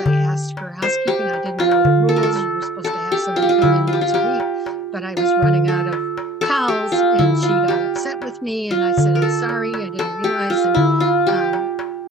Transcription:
Already playing: qanun G4
0.06 darbuka dum
0.57 darbuka tek
0.82 qanun C5, darbuka tek
1.07 qanun G4, darbuka tek
1.34 darbuka tek
1.46 darbuka ka
1.59 qanun F4, darbuka tek
1.71 darbuka ka
1.85 darbuka dum
2.09 qanun A4
2.16 qanun A#4
2.23 qanun A4
2.36 darbuka tek
2.62 darbuka tek
2.84 qanun A4, darbuka tek
3.12 qanun G4
3.36 qanun F4
3.42 qanun G4
3.49 qanun F4
3.62 qanun E4, darbuka dum
3.87 qanun F4
3.93 qanun G4
4.01 qanun F4
4.14 qanun G4, darbuka tek
4.40 darbuka tek
4.66 darbuka tek
5.17 qanun F4
5.42 darbuka dum
5.68 qanun A4
5.93 darbuka tek
6.18 darbuka tek
6.41 qanun A4, darbuka tek
6.68 qanun G4
6.92 qanun F4
7.19 qanun E4, darbuka dum
7.43 qanun F4
7.68 qanun G4, darbuka tek
7.96 darbuka tek
8.22 darbuka tek
8.48 darbuka ka
8.71 qanun F4, darbuka ka
8.97 darbuka dum
9.15 qanun A#4
9.22 qanun A4
9.49 darbuka tek
9.74 darbuka tek
9.99 qanun A4, darbuka tek
10.24 qanun G4
10.50 qanun F4
10.74 qanun E4, darbuka dum
11.00 qanun F4
11.27 qanun G4, darbuka tek
11.53 darbuka tek
11.79 darbuka tek

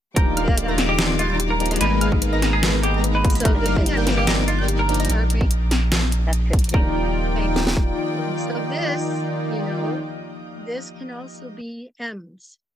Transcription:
0.14 sub bass D#1, supersaw synth D#3 D#4 F4 D5 G5, tine electric piano F3 A#3 D4 D#4, synth arpeggio sound D4, string section G4 F5 D6, clean electric guitar A#4, synth pluck G6, kick, closed hi-hat
0.18 tine electric piano G4
0.37 supersaw synth D#3 D#4 F4 D5 F5, synth arpeggio sound D#4, synth pluck F6, closed hi-hat
0.48 synth arpeggio sound D4, kick
0.58 synth arpeggio sound G4, closed hi-hat
0.68 supersaw synth D#3 D#4 F4 D5 A#5, synth arpeggio sound A#4, synth pluck A#6
0.78 snare, closed hi-hat
0.89 clean electric guitar G4, synth arpeggio sound D#5
0.99 supersaw synth D#3 D#4 F4 D5 C6, synth arpeggio sound G4, synth pluck C7, snare, closed hi-hat
1.09 synth arpeggio sound G4
1.19 synth arpeggio sound D#4, clean electric guitar F4, closed hi-hat
1.30 supersaw synth D#3 D#4 F4 D5 A#5, synth pluck A#6
1.40 synth arpeggio sound G4, closed hi-hat
1.50 synth arpeggio sound A#4, clean electric guitar A#4
1.59 tine electric piano F3 A#3 D4 D#4 G4, synth arpeggio sound D4, closed hi-hat
1.66 closed hi-hat
1.71 supersaw synth D#3 D#4 F4 D5 C6, synth arpeggio sound D#5, synth pluck C7, closed hi-hat
1.76 tine electric piano G#3 A#3, closed hi-hat
1.81 sub bass G#1, supersaw synth G#3 D#4 A#4 B4 G#5, tine electric piano B3 D#4 G#4, synth arpeggio sound D#4, string section G#4 A#5, clean electric guitar B4, synth pluck G#6, closed hi-hat
2.01 supersaw synth G#3 D#4 A#4 B4 F5, synth arpeggio sound G#4, synth pluck F6, closed hi-hat
2.12 synth arpeggio sound D#4, kick
2.22 synth arpeggio sound B4, closed hi-hat
2.33 supersaw synth G#3 D#4 A#4 B4 A#5, synth arpeggio sound D#5, synth pluck A#6
2.42 snare, closed hi-hat
2.53 clean electric guitar G#4, synth arpeggio sound A#5
2.63 supersaw synth G#3 D#4 A#4 B4 B5, synth arpeggio sound B4, synth pluck B6, snare, closed hi-hat
2.74 synth arpeggio sound B4
2.83 tine electric piano G#3 A#3 B3 D#4 G#4, clean electric guitar G4, synth arpeggio sound G#4, closed hi-hat
2.94 supersaw synth G#3 D#4 A#4 B4 A#5, synth pluck A#6
3.04 synth arpeggio sound B4, closed hi-hat
3.15 clean electric guitar B4, synth arpeggio sound D#5
3.24 tine electric piano G#3 A#3 B3 D#4 F4, synth arpeggio sound D#4, kick, closed hi-hat
3.30 closed hi-hat
3.35 supersaw synth G#3 D#4 A#4 B4 B5, synth arpeggio sound A#5, synth pluck B6, closed hi-hat
3.40 tine electric piano F3 A#3, closed hi-hat
3.45 sub bass G1, supersaw synth G3 D#4 A#4 D5 F5, tine electric piano D4 D#4 G4, synth arpeggio sound D4, string section G4 F5 D6, clean electric guitar A#4, synth pluck F6, kick, closed hi-hat
3.66 supersaw synth G3 D#4 A#4 D5 F5, synth arpeggio sound D#4, synth pluck F6, closed hi-hat
3.76 synth arpeggio sound D4, kick
3.86 synth arpeggio sound G4, closed hi-hat
3.97 supersaw synth G3 D#4 A#4 D5 G5, synth arpeggio sound A#4, synth pluck G6
4.07 snare, closed hi-hat
4.18 clean electric guitar G4, synth arpeggio sound D#5
4.27 supersaw synth G3 D#4 A#4 D5 A#5, synth arpeggio sound G4, synth pluck A#6, snare, closed hi-hat
4.38 synth arpeggio sound G4
4.48 synth arpeggio sound D#4, clean electric guitar F4, closed hi-hat
4.59 supersaw synth G3 D#4 A#4 D5 G5, synth pluck G6
4.68 synth arpeggio sound G4, closed hi-hat
4.79 clean electric guitar A#4, synth arpeggio sound A#4
4.88 tine electric piano F3 A#3 D4 D#4 G4, synth arpeggio sound D4, closed hi-hat
4.94 closed hi-hat
5.00 supersaw synth G3 D#4 A#4 D5 A#5, synth arpeggio sound D#5, synth pluck A#6, closed hi-hat
5.05 closed hi-hat
5.10 sub bass A#1, closed hi-hat
5.30 closed hi-hat
5.41 kick
5.51 closed hi-hat
5.71 snare, closed hi-hat
5.92 snare, closed hi-hat
6.12 closed hi-hat
6.33 closed hi-hat
6.53 kick, closed hi-hat
6.59 closed hi-hat
6.64 closed hi-hat
6.69 tine electric piano F3 A#3, closed hi-hat
6.74 sub bass D#1, supersaw synth D#3 D#4 F4 D5 G5, synth arpeggio sound D4, tine electric piano D#4 G4 D5, string section F4 D5 G5, clean electric guitar A#4, synth pluck G6, kick
7.56 snare
7.67 snare
7.77 kick

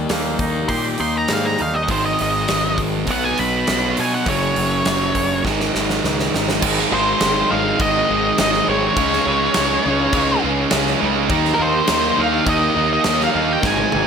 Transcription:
Already playing: clean electric guitar D#3 G3, distorted electric guitar D#3 A#3 D#4
0.09 picked electric bass D#2, clean electric guitar A#3, snare, open hi-hat
0.39 picked electric bass D#2, clean electric guitar D#4, kick, open hi-hat
0.69 picked electric bass A#2, clean electric guitar G4, lead electric guitar C6, kick, open hi-hat
0.98 picked electric bass D#2, clean electric guitar D#4, lead electric guitar C6, open hi-hat
1.18 lead electric guitar A#5
1.28 picked electric bass G#2, clean electric guitar G3, snare, open hi-hat
1.33 lead electric guitar F5
1.46 lead electric guitar A#5
1.59 picked electric bass D#2, clean electric guitar D#4, lead electric guitar F5, open hi-hat
1.75 lead electric guitar D#5
1.88 picked electric bass G#1, distorted electric guitar G#2 D#3 G#3, lead electric guitar C5, kick, open hi-hat
2.06 lead electric guitar D#5
2.19 picked electric bass G#1, lead electric guitar D#5, open hi-hat
2.48 picked electric bass G#1, snare, open hi-hat
2.78 kick, open hi-hat
3.05 picked electric bass B1, distorted electric guitar B2 F#3 B3, kick, open hi-hat
3.12 lead electric guitar F#5
3.24 lead electric guitar G#5
3.38 picked electric bass B1, lead electric guitar B5, open hi-hat
3.67 picked electric bass B1, snare, open hi-hat
3.97 picked electric bass B2, lead electric guitar G#5, open hi-hat
4.15 lead electric guitar F#5
4.25 picked electric bass F#1, distorted electric guitar F#2 C#3 F#3, lead electric guitar C#5, kick, open hi-hat
4.56 picked electric bass F#1, open hi-hat
4.85 picked electric bass F#1, snare, open hi-hat
5.15 picked electric bass F#1, kick, open hi-hat
5.44 picked electric bass G#1, distorted electric guitar G#2 D#3 G#3, kick, snare
5.60 snare
5.75 picked electric bass G#1, snare
5.90 snare
6.04 picked electric bass C#2, snare
6.19 snare
6.34 picked electric bass G#1, snare
6.49 snare
6.60 picked electric bass G#1, distorted electric guitar G#2 D#3 G#3, tonewheel organ D#4 G#4 C5 G#5, kick, crash
6.79 snare
6.91 picked electric bass G#1, distorted electric guitar G#2 D#3 G#3, lead electric guitar C5
7.20 picked electric bass G#1, distorted electric guitar G#2 D#3 G#3, snare, crash
7.49 picked electric bass G#1, distorted electric guitar G#2 D#3 G#3, lead electric guitar F5
7.78 picked electric bass G#1, distorted electric guitar G#2 D#3 G#3, lead electric guitar D#5, kick, crash
8.08 picked electric bass G#1, distorted electric guitar G#2 D#3 G#3
8.38 picked electric bass G#1, distorted electric guitar G#2 D#3 G#3, lead electric guitar D#5, snare, crash
8.53 snare
8.68 picked electric bass G#1, distorted electric guitar G#2 D#3 G#3, lead electric guitar C#5
8.96 picked electric bass C#2, distorted electric guitar C#3 G#3 C#4, tonewheel organ G#4 C#5 F5, kick, crash
9.13 snare
9.26 picked electric bass C#2, distorted electric guitar C#3 G#3 C#4
9.54 picked electric bass C#2, distorted electric guitar C#3 G#3 C#4, snare, crash
9.85 picked electric bass C#2, distorted electric guitar C#3 G#3 C#4
10.13 picked electric bass C#2, distorted electric guitar C#3 G#3 C#4, kick, crash
10.42 picked electric bass C#2, distorted electric guitar C#3 G#3 C#4
10.70 picked electric bass C#2, distorted electric guitar C#3 G#3 C#4, snare, crash
10.87 snare
11.00 picked electric bass C#2, distorted electric guitar C#3 G#3 C#4
11.30 picked electric bass D#2, distorted electric guitar D#3 A#3 D#4, tonewheel organ D#4 G4 A#4, kick, crash
11.45 snare
11.54 distorted electric guitar D#3 A#3 D#4, lead electric guitar A#4
11.60 picked electric bass D#2, lead electric guitar C5
11.87 picked electric bass D#2, distorted electric guitar D#3 A#3 D#4, snare, crash
12.16 picked electric bass D#2, distorted electric guitar D#3 A#3 D#4
12.21 lead electric guitar F5
12.47 picked electric bass D#2, distorted electric guitar D#3 A#3 D#4, lead electric guitar D#5, kick, crash
12.75 picked electric bass D#2, distorted electric guitar D#3 A#3 D#4
12.93 lead electric guitar D#5
13.04 picked electric bass D#2, distorted electric guitar D#3 A#3 D#4, snare, crash
13.20 lead electric guitar F5, snare
13.34 picked electric bass D#2, distorted electric guitar D#3 A#3 D#4
13.53 lead electric guitar G5
13.62 picked electric bass G#1, distorted electric guitar G#2 D#3 G#3, tonewheel organ D#4 G#4 C5 G#5, kick, snare
13.67 lead electric guitar G#5
13.78 high tom
13.92 picked electric bass G#1, distorted electric guitar G#2 D#3 G#3, high tom

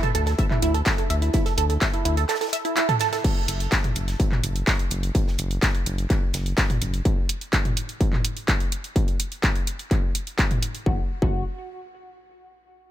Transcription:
0.03 synth arpeggio sound A4, closed hi-hat, mid tom
0.15 analog synth bass D2, synth arpeggio sound A4, closed hi-hat
0.26 synth arpeggio sound A4, snare, closed hi-hat
0.38 synth arpeggio sound E5, kick, closed hi-hat
0.51 synth arpeggio sound E4, clap, mid tom
0.62 analog synth bass D2, synth arpeggio sound E4, closed hi-hat
0.74 synth arpeggio sound A4, closed hi-hat
0.86 synth arpeggio sound A4, kick, snare, clap, closed hi-hat
0.98 synth arpeggio sound A4, closed hi-hat
1.10 analog synth bass D2, synth arpeggio sound E5, closed hi-hat
1.22 synth arpeggio sound E4, closed hi-hat
1.33 synth arpeggio sound E4, kick, closed hi-hat
1.46 synth arpeggio sound A4, snare, closed hi-hat
1.57 analog synth bass D2, synth arpeggio sound A4, closed hi-hat
1.70 synth arpeggio sound A4, closed hi-hat
1.81 synth arpeggio sound E5, kick, snare, clap, closed hi-hat
1.93 synth arpeggio sound E4, closed hi-hat
2.05 analog synth bass D2, synth arpeggio sound E4, closed hi-hat
2.17 synth arpeggio sound A4, closed hi-hat
2.29 synth arpeggio sound A4, snare, clap, closed hi-hat
2.35 snare, closed hi-hat
2.41 synth arpeggio sound A4, snare, closed hi-hat
2.47 snare, closed hi-hat
2.53 synth arpeggio sound E5, closed hi-hat
2.65 synth arpeggio sound E4, closed hi-hat
2.76 synth arpeggio sound E4, clap, closed hi-hat
2.89 synth arpeggio sound A4, closed hi-hat, mid tom
2.99 synth arpeggio sound A4, snare, closed hi-hat
3.13 synth arpeggio sound A4, snare, closed hi-hat
3.24 kick, closed hi-hat, crash
3.48 analog synth bass F#1, closed hi-hat
3.60 closed hi-hat
3.72 kick, snare, clap, closed hi-hat
3.84 closed hi-hat, mid tom
3.96 analog synth bass F#1, closed hi-hat
4.08 snare, closed hi-hat
4.20 kick, closed hi-hat
4.32 clap, mid tom
4.43 analog synth bass F#1, closed hi-hat
4.56 closed hi-hat
4.67 kick, snare, clap, closed hi-hat
4.79 closed hi-hat
4.91 analog synth bass F#1, closed hi-hat
5.03 closed hi-hat
5.15 kick, closed hi-hat
5.28 snare
5.38 analog synth bass F#1, closed hi-hat
5.51 closed hi-hat
5.62 kick, snare, clap, closed hi-hat
5.75 closed hi-hat
5.86 analog synth bass F#1, closed hi-hat
5.98 closed hi-hat
6.10 kick, clap, closed hi-hat
6.33 analog synth bass F#1, snare, closed hi-hat
6.46 closed hi-hat
6.57 kick, snare, clap, closed hi-hat
6.70 closed hi-hat, mid tom
6.82 analog synth bass F#1, closed hi-hat
6.94 closed hi-hat
7.05 kick, closed hi-hat
7.29 closed hi-hat
7.41 closed hi-hat
7.53 kick, clap, closed hi-hat
7.65 closed hi-hat, mid tom
7.77 closed hi-hat
7.89 closed hi-hat
8.01 kick, closed hi-hat
8.13 clap, mid tom
8.25 closed hi-hat
8.37 closed hi-hat
8.48 kick, clap, closed hi-hat
8.60 closed hi-hat
8.72 closed hi-hat
8.84 closed hi-hat
8.96 kick, closed hi-hat
9.08 closed hi-hat
9.20 closed hi-hat
9.32 closed hi-hat
9.43 kick, clap, closed hi-hat
9.56 closed hi-hat
9.67 closed hi-hat
9.79 closed hi-hat
9.91 kick, clap, closed hi-hat
10.15 closed hi-hat
10.27 closed hi-hat
10.39 kick, clap, closed hi-hat
10.51 closed hi-hat, mid tom
10.63 closed hi-hat
10.75 closed hi-hat
10.86 analog synth bass F#1, synth arpeggio sound F#4, kick
11.22 analog synth bass F#1, synth arpeggio sound F#4, kick

